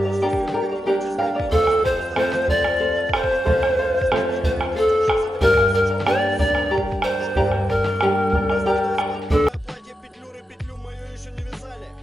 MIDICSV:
0, 0, Header, 1, 5, 480
1, 0, Start_track
1, 0, Key_signature, -2, "minor"
1, 0, Tempo, 649351
1, 1122, Time_signature, 3, 2, 24, 8
1, 7011, End_track
2, 0, Start_track
2, 0, Title_t, "Charango"
2, 0, Program_c, 0, 24
2, 35, Note_on_c, 0, 82, 42
2, 42, Note_on_c, 0, 74, 38
2, 46, Note_on_c, 0, 70, 36
2, 154, Note_off_c, 0, 70, 0
2, 158, Note_off_c, 0, 74, 0
2, 160, Note_off_c, 0, 82, 0
2, 161, Note_on_c, 0, 67, 63
2, 162, Note_on_c, 0, 79, 72
2, 163, Note_on_c, 0, 70, 70
2, 166, Note_on_c, 0, 74, 68
2, 168, Note_on_c, 0, 82, 82
2, 388, Note_off_c, 0, 79, 0
2, 392, Note_off_c, 0, 70, 0
2, 397, Note_off_c, 0, 74, 0
2, 397, Note_on_c, 0, 79, 53
2, 399, Note_off_c, 0, 82, 0
2, 401, Note_on_c, 0, 70, 54
2, 402, Note_off_c, 0, 67, 0
2, 406, Note_on_c, 0, 74, 52
2, 408, Note_on_c, 0, 82, 57
2, 519, Note_off_c, 0, 82, 0
2, 520, Note_off_c, 0, 79, 0
2, 522, Note_off_c, 0, 70, 0
2, 522, Note_off_c, 0, 74, 0
2, 528, Note_on_c, 0, 82, 42
2, 531, Note_on_c, 0, 74, 40
2, 536, Note_on_c, 0, 70, 40
2, 635, Note_off_c, 0, 70, 0
2, 637, Note_off_c, 0, 74, 0
2, 639, Note_off_c, 0, 82, 0
2, 640, Note_on_c, 0, 67, 77
2, 642, Note_on_c, 0, 79, 74
2, 644, Note_on_c, 0, 70, 70
2, 646, Note_on_c, 0, 74, 70
2, 648, Note_on_c, 0, 82, 78
2, 868, Note_off_c, 0, 79, 0
2, 872, Note_off_c, 0, 70, 0
2, 873, Note_off_c, 0, 74, 0
2, 877, Note_on_c, 0, 79, 65
2, 878, Note_off_c, 0, 82, 0
2, 881, Note_off_c, 0, 67, 0
2, 881, Note_on_c, 0, 70, 53
2, 881, Note_on_c, 0, 74, 55
2, 887, Note_on_c, 0, 82, 63
2, 987, Note_off_c, 0, 82, 0
2, 994, Note_off_c, 0, 74, 0
2, 996, Note_on_c, 0, 82, 44
2, 999, Note_off_c, 0, 70, 0
2, 1000, Note_off_c, 0, 79, 0
2, 1003, Note_on_c, 0, 74, 49
2, 1008, Note_on_c, 0, 70, 40
2, 1117, Note_off_c, 0, 70, 0
2, 1119, Note_off_c, 0, 82, 0
2, 1120, Note_on_c, 0, 69, 70
2, 1123, Note_off_c, 0, 74, 0
2, 1123, Note_on_c, 0, 72, 64
2, 1125, Note_on_c, 0, 77, 65
2, 1345, Note_off_c, 0, 69, 0
2, 1353, Note_off_c, 0, 72, 0
2, 1354, Note_off_c, 0, 77, 0
2, 1354, Note_on_c, 0, 69, 42
2, 1361, Note_on_c, 0, 72, 51
2, 1363, Note_on_c, 0, 77, 54
2, 1468, Note_off_c, 0, 77, 0
2, 1474, Note_off_c, 0, 72, 0
2, 1477, Note_on_c, 0, 77, 46
2, 1478, Note_off_c, 0, 69, 0
2, 1487, Note_on_c, 0, 72, 42
2, 1592, Note_off_c, 0, 72, 0
2, 1595, Note_off_c, 0, 77, 0
2, 1600, Note_on_c, 0, 69, 74
2, 1601, Note_on_c, 0, 72, 74
2, 1604, Note_on_c, 0, 77, 75
2, 1824, Note_off_c, 0, 69, 0
2, 1832, Note_off_c, 0, 72, 0
2, 1832, Note_on_c, 0, 69, 52
2, 1836, Note_off_c, 0, 77, 0
2, 1840, Note_on_c, 0, 72, 49
2, 1845, Note_on_c, 0, 77, 53
2, 1944, Note_off_c, 0, 77, 0
2, 1949, Note_off_c, 0, 72, 0
2, 1952, Note_on_c, 0, 77, 48
2, 1956, Note_off_c, 0, 69, 0
2, 1963, Note_on_c, 0, 72, 36
2, 2064, Note_off_c, 0, 72, 0
2, 2067, Note_off_c, 0, 77, 0
2, 2069, Note_on_c, 0, 69, 71
2, 2073, Note_on_c, 0, 72, 67
2, 2076, Note_on_c, 0, 77, 68
2, 2308, Note_off_c, 0, 69, 0
2, 2313, Note_off_c, 0, 72, 0
2, 2316, Note_off_c, 0, 77, 0
2, 2317, Note_on_c, 0, 69, 57
2, 2322, Note_on_c, 0, 72, 59
2, 2325, Note_on_c, 0, 77, 64
2, 2425, Note_off_c, 0, 77, 0
2, 2431, Note_off_c, 0, 72, 0
2, 2434, Note_on_c, 0, 77, 52
2, 2439, Note_off_c, 0, 69, 0
2, 2445, Note_on_c, 0, 72, 40
2, 2545, Note_off_c, 0, 72, 0
2, 2550, Note_off_c, 0, 77, 0
2, 2550, Note_on_c, 0, 69, 62
2, 2554, Note_on_c, 0, 72, 73
2, 2558, Note_on_c, 0, 77, 72
2, 2787, Note_off_c, 0, 69, 0
2, 2792, Note_off_c, 0, 72, 0
2, 2796, Note_on_c, 0, 69, 49
2, 2797, Note_off_c, 0, 77, 0
2, 2801, Note_on_c, 0, 72, 56
2, 2806, Note_on_c, 0, 77, 51
2, 2906, Note_off_c, 0, 77, 0
2, 2912, Note_off_c, 0, 72, 0
2, 2915, Note_on_c, 0, 77, 63
2, 2917, Note_off_c, 0, 69, 0
2, 2927, Note_on_c, 0, 72, 45
2, 3035, Note_off_c, 0, 72, 0
2, 3037, Note_off_c, 0, 77, 0
2, 3040, Note_on_c, 0, 69, 82
2, 3044, Note_on_c, 0, 72, 81
2, 3048, Note_on_c, 0, 77, 87
2, 3265, Note_off_c, 0, 69, 0
2, 3268, Note_off_c, 0, 72, 0
2, 3274, Note_on_c, 0, 69, 50
2, 3275, Note_off_c, 0, 77, 0
2, 3277, Note_on_c, 0, 72, 48
2, 3284, Note_on_c, 0, 77, 55
2, 3388, Note_off_c, 0, 77, 0
2, 3394, Note_off_c, 0, 72, 0
2, 3397, Note_off_c, 0, 69, 0
2, 3397, Note_on_c, 0, 77, 43
2, 3406, Note_on_c, 0, 72, 39
2, 3510, Note_off_c, 0, 72, 0
2, 3511, Note_on_c, 0, 69, 66
2, 3513, Note_off_c, 0, 77, 0
2, 3519, Note_on_c, 0, 72, 80
2, 3522, Note_on_c, 0, 77, 67
2, 3747, Note_off_c, 0, 69, 0
2, 3753, Note_off_c, 0, 72, 0
2, 3756, Note_on_c, 0, 69, 64
2, 3760, Note_off_c, 0, 77, 0
2, 3762, Note_on_c, 0, 72, 56
2, 3768, Note_on_c, 0, 77, 60
2, 3868, Note_off_c, 0, 77, 0
2, 3874, Note_off_c, 0, 72, 0
2, 3877, Note_off_c, 0, 69, 0
2, 3877, Note_on_c, 0, 77, 43
2, 3889, Note_on_c, 0, 72, 38
2, 3994, Note_off_c, 0, 72, 0
2, 3997, Note_on_c, 0, 67, 67
2, 3998, Note_off_c, 0, 77, 0
2, 4001, Note_on_c, 0, 79, 67
2, 4004, Note_on_c, 0, 70, 70
2, 4005, Note_on_c, 0, 74, 76
2, 4007, Note_on_c, 0, 82, 72
2, 4226, Note_off_c, 0, 79, 0
2, 4233, Note_off_c, 0, 70, 0
2, 4233, Note_off_c, 0, 74, 0
2, 4235, Note_on_c, 0, 79, 52
2, 4236, Note_off_c, 0, 82, 0
2, 4238, Note_off_c, 0, 67, 0
2, 4241, Note_on_c, 0, 70, 50
2, 4242, Note_on_c, 0, 74, 55
2, 4245, Note_on_c, 0, 82, 57
2, 4353, Note_off_c, 0, 82, 0
2, 4357, Note_off_c, 0, 79, 0
2, 4359, Note_off_c, 0, 74, 0
2, 4360, Note_off_c, 0, 70, 0
2, 4362, Note_on_c, 0, 82, 53
2, 4368, Note_on_c, 0, 74, 43
2, 4371, Note_on_c, 0, 70, 42
2, 4473, Note_off_c, 0, 70, 0
2, 4475, Note_off_c, 0, 74, 0
2, 4477, Note_off_c, 0, 82, 0
2, 4478, Note_on_c, 0, 67, 72
2, 4481, Note_on_c, 0, 79, 71
2, 4482, Note_on_c, 0, 70, 77
2, 4484, Note_on_c, 0, 74, 71
2, 4486, Note_on_c, 0, 82, 83
2, 4710, Note_off_c, 0, 79, 0
2, 4712, Note_off_c, 0, 70, 0
2, 4716, Note_off_c, 0, 74, 0
2, 4718, Note_off_c, 0, 82, 0
2, 4718, Note_on_c, 0, 79, 46
2, 4719, Note_off_c, 0, 67, 0
2, 4721, Note_on_c, 0, 70, 50
2, 4725, Note_on_c, 0, 74, 56
2, 4727, Note_on_c, 0, 82, 56
2, 4824, Note_off_c, 0, 82, 0
2, 4832, Note_off_c, 0, 74, 0
2, 4833, Note_on_c, 0, 82, 49
2, 4836, Note_off_c, 0, 70, 0
2, 4839, Note_off_c, 0, 79, 0
2, 4841, Note_on_c, 0, 74, 43
2, 4845, Note_on_c, 0, 70, 37
2, 4951, Note_off_c, 0, 70, 0
2, 4953, Note_off_c, 0, 74, 0
2, 4954, Note_off_c, 0, 82, 0
2, 4958, Note_on_c, 0, 67, 66
2, 4958, Note_on_c, 0, 79, 65
2, 4960, Note_on_c, 0, 70, 76
2, 4962, Note_on_c, 0, 74, 71
2, 4963, Note_on_c, 0, 82, 75
2, 5189, Note_off_c, 0, 79, 0
2, 5193, Note_off_c, 0, 70, 0
2, 5197, Note_off_c, 0, 74, 0
2, 5197, Note_off_c, 0, 82, 0
2, 5198, Note_on_c, 0, 79, 52
2, 5199, Note_off_c, 0, 67, 0
2, 5202, Note_on_c, 0, 70, 51
2, 5206, Note_on_c, 0, 74, 57
2, 5206, Note_on_c, 0, 82, 67
2, 5314, Note_off_c, 0, 82, 0
2, 5319, Note_off_c, 0, 79, 0
2, 5320, Note_off_c, 0, 74, 0
2, 5321, Note_off_c, 0, 70, 0
2, 5323, Note_on_c, 0, 82, 42
2, 5329, Note_on_c, 0, 74, 42
2, 5332, Note_on_c, 0, 70, 41
2, 5435, Note_off_c, 0, 74, 0
2, 5438, Note_off_c, 0, 70, 0
2, 5441, Note_off_c, 0, 82, 0
2, 5442, Note_on_c, 0, 67, 60
2, 5444, Note_on_c, 0, 74, 78
2, 5444, Note_on_c, 0, 79, 59
2, 5447, Note_on_c, 0, 70, 60
2, 5449, Note_on_c, 0, 82, 74
2, 5676, Note_off_c, 0, 79, 0
2, 5679, Note_off_c, 0, 70, 0
2, 5681, Note_off_c, 0, 67, 0
2, 5681, Note_off_c, 0, 74, 0
2, 5684, Note_on_c, 0, 79, 46
2, 5685, Note_off_c, 0, 82, 0
2, 5688, Note_on_c, 0, 70, 46
2, 5690, Note_on_c, 0, 74, 46
2, 5693, Note_on_c, 0, 82, 59
2, 5798, Note_off_c, 0, 82, 0
2, 5803, Note_off_c, 0, 79, 0
2, 5805, Note_off_c, 0, 70, 0
2, 5805, Note_off_c, 0, 74, 0
2, 5807, Note_on_c, 0, 82, 50
2, 5814, Note_on_c, 0, 74, 41
2, 5815, Note_on_c, 0, 70, 43
2, 5924, Note_off_c, 0, 82, 0
2, 5925, Note_off_c, 0, 70, 0
2, 5927, Note_off_c, 0, 74, 0
2, 5931, Note_on_c, 0, 67, 73
2, 5934, Note_on_c, 0, 70, 66
2, 5934, Note_on_c, 0, 79, 82
2, 5936, Note_on_c, 0, 74, 73
2, 5937, Note_on_c, 0, 82, 71
2, 6156, Note_off_c, 0, 79, 0
2, 6159, Note_off_c, 0, 70, 0
2, 6162, Note_off_c, 0, 74, 0
2, 6165, Note_off_c, 0, 82, 0
2, 6165, Note_on_c, 0, 79, 45
2, 6166, Note_off_c, 0, 67, 0
2, 6168, Note_on_c, 0, 70, 46
2, 6171, Note_on_c, 0, 74, 54
2, 6174, Note_on_c, 0, 82, 50
2, 6278, Note_off_c, 0, 82, 0
2, 6282, Note_off_c, 0, 74, 0
2, 6283, Note_off_c, 0, 79, 0
2, 6285, Note_off_c, 0, 70, 0
2, 6287, Note_on_c, 0, 82, 50
2, 6291, Note_on_c, 0, 74, 44
2, 6297, Note_on_c, 0, 70, 37
2, 6394, Note_off_c, 0, 70, 0
2, 6397, Note_off_c, 0, 74, 0
2, 6399, Note_off_c, 0, 82, 0
2, 6402, Note_on_c, 0, 67, 71
2, 6402, Note_on_c, 0, 79, 78
2, 6403, Note_on_c, 0, 70, 82
2, 6406, Note_on_c, 0, 74, 83
2, 6408, Note_on_c, 0, 82, 81
2, 6632, Note_off_c, 0, 79, 0
2, 6638, Note_off_c, 0, 70, 0
2, 6641, Note_off_c, 0, 74, 0
2, 6641, Note_on_c, 0, 79, 64
2, 6642, Note_off_c, 0, 67, 0
2, 6645, Note_off_c, 0, 82, 0
2, 6647, Note_on_c, 0, 70, 61
2, 6650, Note_on_c, 0, 74, 67
2, 6653, Note_on_c, 0, 82, 73
2, 6754, Note_off_c, 0, 82, 0
2, 6756, Note_off_c, 0, 74, 0
2, 6762, Note_off_c, 0, 79, 0
2, 6763, Note_off_c, 0, 70, 0
2, 6763, Note_on_c, 0, 82, 48
2, 6765, Note_on_c, 0, 74, 43
2, 6772, Note_on_c, 0, 70, 40
2, 6875, Note_off_c, 0, 74, 0
2, 6883, Note_off_c, 0, 82, 0
2, 6883, Note_on_c, 0, 69, 60
2, 6884, Note_on_c, 0, 74, 69
2, 6887, Note_off_c, 0, 70, 0
2, 6889, Note_on_c, 0, 78, 74
2, 7011, Note_off_c, 0, 69, 0
2, 7011, Note_off_c, 0, 74, 0
2, 7011, Note_off_c, 0, 78, 0
2, 7011, End_track
3, 0, Start_track
3, 0, Title_t, "Pan flute"
3, 0, Program_c, 1, 75
3, 0, Note_on_c, 1, 67, 66
3, 606, Note_off_c, 1, 67, 0
3, 1121, Note_on_c, 1, 69, 97
3, 1367, Note_on_c, 1, 72, 87
3, 1378, Note_off_c, 1, 69, 0
3, 1604, Note_off_c, 1, 72, 0
3, 1611, Note_on_c, 1, 72, 88
3, 1829, Note_off_c, 1, 72, 0
3, 1846, Note_on_c, 1, 74, 84
3, 2293, Note_off_c, 1, 74, 0
3, 2327, Note_on_c, 1, 72, 90
3, 3253, Note_off_c, 1, 72, 0
3, 3284, Note_on_c, 1, 72, 72
3, 3338, Note_off_c, 1, 72, 0
3, 3525, Note_on_c, 1, 69, 76
3, 3857, Note_off_c, 1, 69, 0
3, 4003, Note_on_c, 1, 70, 98
3, 4225, Note_off_c, 1, 70, 0
3, 4246, Note_on_c, 1, 70, 76
3, 4466, Note_off_c, 1, 70, 0
3, 4484, Note_on_c, 1, 74, 88
3, 4705, Note_off_c, 1, 74, 0
3, 4722, Note_on_c, 1, 74, 85
3, 4981, Note_off_c, 1, 74, 0
3, 5202, Note_on_c, 1, 72, 78
3, 5652, Note_off_c, 1, 72, 0
3, 5690, Note_on_c, 1, 70, 79
3, 6617, Note_off_c, 1, 70, 0
3, 6881, Note_on_c, 1, 69, 91
3, 7011, Note_off_c, 1, 69, 0
3, 7011, End_track
4, 0, Start_track
4, 0, Title_t, "Nylon-string guitar"
4, 0, Program_c, 2, 24
4, 0, Note_on_c, 2, 43, 59
4, 154, Note_off_c, 2, 43, 0
4, 165, Note_on_c, 2, 55, 43
4, 167, Note_on_c, 2, 58, 40
4, 174, Note_on_c, 2, 62, 46
4, 399, Note_on_c, 2, 70, 55
4, 548, Note_off_c, 2, 55, 0
4, 551, Note_off_c, 2, 58, 0
4, 552, Note_off_c, 2, 62, 0
4, 624, Note_off_c, 2, 70, 0
4, 633, Note_on_c, 2, 55, 41
4, 637, Note_on_c, 2, 58, 33
4, 639, Note_on_c, 2, 62, 43
4, 642, Note_on_c, 2, 74, 49
4, 864, Note_off_c, 2, 74, 0
4, 875, Note_on_c, 2, 77, 63
4, 1020, Note_off_c, 2, 55, 0
4, 1022, Note_off_c, 2, 58, 0
4, 1025, Note_off_c, 2, 62, 0
4, 1101, Note_off_c, 2, 77, 0
4, 1105, Note_on_c, 2, 41, 55
4, 1594, Note_on_c, 2, 53, 45
4, 1598, Note_on_c, 2, 60, 44
4, 1600, Note_on_c, 2, 57, 43
4, 2063, Note_off_c, 2, 53, 0
4, 2064, Note_off_c, 2, 60, 0
4, 2065, Note_off_c, 2, 57, 0
4, 2522, Note_off_c, 2, 41, 0
4, 2559, Note_on_c, 2, 41, 56
4, 3041, Note_on_c, 2, 53, 46
4, 3046, Note_on_c, 2, 60, 47
4, 3047, Note_on_c, 2, 57, 40
4, 3506, Note_off_c, 2, 53, 0
4, 3507, Note_off_c, 2, 57, 0
4, 3508, Note_off_c, 2, 60, 0
4, 3969, Note_off_c, 2, 41, 0
4, 4002, Note_on_c, 2, 43, 65
4, 4479, Note_on_c, 2, 55, 44
4, 4480, Note_on_c, 2, 58, 44
4, 4485, Note_on_c, 2, 62, 53
4, 4945, Note_off_c, 2, 55, 0
4, 4945, Note_off_c, 2, 58, 0
4, 4948, Note_off_c, 2, 62, 0
4, 5412, Note_off_c, 2, 43, 0
4, 5446, Note_on_c, 2, 43, 61
4, 5927, Note_on_c, 2, 55, 45
4, 5930, Note_on_c, 2, 58, 38
4, 5935, Note_on_c, 2, 62, 53
4, 6391, Note_off_c, 2, 55, 0
4, 6392, Note_off_c, 2, 58, 0
4, 6394, Note_off_c, 2, 62, 0
4, 6400, Note_on_c, 2, 79, 60
4, 6852, Note_off_c, 2, 79, 0
4, 6856, Note_off_c, 2, 43, 0
4, 6887, Note_on_c, 2, 50, 63
4, 7011, Note_off_c, 2, 50, 0
4, 7011, End_track
5, 0, Start_track
5, 0, Title_t, "Bombo"
5, 1124, Note_on_c, 9, 43, 64
5, 1198, Note_off_c, 9, 43, 0
5, 1236, Note_on_c, 9, 37, 52
5, 1310, Note_off_c, 9, 37, 0
5, 1480, Note_on_c, 9, 37, 21
5, 1554, Note_off_c, 9, 37, 0
5, 1599, Note_on_c, 9, 37, 66
5, 1673, Note_off_c, 9, 37, 0
5, 1716, Note_on_c, 9, 37, 20
5, 1790, Note_off_c, 9, 37, 0
5, 1833, Note_on_c, 9, 43, 55
5, 1907, Note_off_c, 9, 43, 0
5, 1955, Note_on_c, 9, 37, 56
5, 2029, Note_off_c, 9, 37, 0
5, 2317, Note_on_c, 9, 37, 68
5, 2391, Note_off_c, 9, 37, 0
5, 2563, Note_on_c, 9, 43, 66
5, 2637, Note_off_c, 9, 43, 0
5, 2683, Note_on_c, 9, 37, 51
5, 2757, Note_off_c, 9, 37, 0
5, 3044, Note_on_c, 9, 37, 63
5, 3118, Note_off_c, 9, 37, 0
5, 3171, Note_on_c, 9, 37, 18
5, 3245, Note_off_c, 9, 37, 0
5, 3279, Note_on_c, 9, 43, 60
5, 3353, Note_off_c, 9, 43, 0
5, 3405, Note_on_c, 9, 37, 59
5, 3479, Note_off_c, 9, 37, 0
5, 3766, Note_on_c, 9, 37, 67
5, 3840, Note_off_c, 9, 37, 0
5, 3999, Note_on_c, 9, 43, 61
5, 4073, Note_off_c, 9, 43, 0
5, 4121, Note_on_c, 9, 37, 48
5, 4195, Note_off_c, 9, 37, 0
5, 4368, Note_on_c, 9, 37, 21
5, 4442, Note_off_c, 9, 37, 0
5, 4484, Note_on_c, 9, 37, 73
5, 4558, Note_off_c, 9, 37, 0
5, 4606, Note_on_c, 9, 37, 20
5, 4680, Note_off_c, 9, 37, 0
5, 4725, Note_on_c, 9, 43, 65
5, 4799, Note_off_c, 9, 43, 0
5, 4840, Note_on_c, 9, 37, 49
5, 4914, Note_off_c, 9, 37, 0
5, 5190, Note_on_c, 9, 37, 67
5, 5264, Note_off_c, 9, 37, 0
5, 5439, Note_on_c, 9, 43, 60
5, 5513, Note_off_c, 9, 43, 0
5, 5555, Note_on_c, 9, 37, 46
5, 5629, Note_off_c, 9, 37, 0
5, 5804, Note_on_c, 9, 37, 20
5, 5878, Note_off_c, 9, 37, 0
5, 5918, Note_on_c, 9, 37, 63
5, 5992, Note_off_c, 9, 37, 0
5, 6037, Note_on_c, 9, 37, 19
5, 6111, Note_off_c, 9, 37, 0
5, 6156, Note_on_c, 9, 37, 20
5, 6156, Note_on_c, 9, 43, 64
5, 6229, Note_off_c, 9, 37, 0
5, 6229, Note_off_c, 9, 43, 0
5, 6280, Note_on_c, 9, 37, 48
5, 6354, Note_off_c, 9, 37, 0
5, 6641, Note_on_c, 9, 37, 61
5, 6715, Note_off_c, 9, 37, 0
5, 6758, Note_on_c, 9, 37, 18
5, 6832, Note_off_c, 9, 37, 0
5, 6877, Note_on_c, 9, 43, 72
5, 6951, Note_off_c, 9, 43, 0
5, 7011, End_track
0, 0, End_of_file